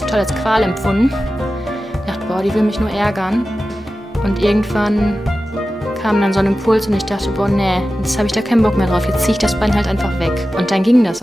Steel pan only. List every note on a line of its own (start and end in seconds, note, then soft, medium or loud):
0.02 0.08 D#5 medium
0.10 0.15 D#5 medium
0.16 0.23 D#5 medium
0.24 0.31 D#5 medium
0.32 0.39 D#5 medium
0.40 0.47 D#5 medium
0.57 0.84 F5 medium
0.85 0.97 F5 loud
1.13 1.38 D#5 medium
1.40 1.68 C5 medium
1.67 1.74 D5 medium
1.75 1.82 D5 medium
1.83 1.89 D5 medium
1.91 1.95 D5 medium
1.96 2.04 D5 medium
2.05 2.12 D5 soft
2.14 2.20 D5 medium
2.22 2.28 D5 soft
2.30 2.36 D5 soft
2.38 2.43 D5 soft
2.46 2.50 D5 medium
2.51 2.58 D5 soft
2.59 2.66 D5 medium
2.68 2.72 D5 soft
2.73 2.80 D5 medium
2.82 2.87 D5 soft
2.88 2.95 D5 medium
2.97 3.02 D5 medium
3.04 3.10 D5 medium
3.11 3.18 D5 medium
4.16 4.44 A#4 medium
4.45 5.01 D5 medium
5.01 5.26 F5 medium
5.27 5.55 F5 medium
5.57 5.84 D#5 medium
5.85 6.12 C5 medium
6.12 6.62 A#4 loud
6.68 6.95 A4 medium
6.95 7.19 G4 medium
7.23 7.35 A#4 medium
7.51 7.57 C5 medium
7.58 7.64 C5 medium
7.66 7.72 C5 medium
7.74 7.79 C5 soft
7.81 7.87 C5 medium
7.90 7.95 C5 soft
7.98 8.03 C5 soft
8.06 8.11 C5 soft
8.13 8.19 C5 medium
8.22 8.26 C5 medium
8.62 8.89 C5 medium
8.90 8.96 D#5 loud
8.98 9.04 D#5 medium
9.06 9.11 D#5 medium
9.13 9.19 D#5 medium
9.21 9.27 D#5 medium
9.28 9.34 D#5 medium
9.43 9.69 F5 medium
9.71 9.98 F5 loud
9.99 10.27 F5 loud
10.26 10.38 D#5 medium
10.55 11.18 D5 loud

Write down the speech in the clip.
total als Qual empfunden. Ich dachte, boah, die will mich nur ärgern. Und irgendwann kam dann so ein Impuls und ich dachte, boah, nee, jetzt habe ich da keinen Bock mehr drauf. Jetzt ziehe ich das Bein halt einfach weg. Und dann ging das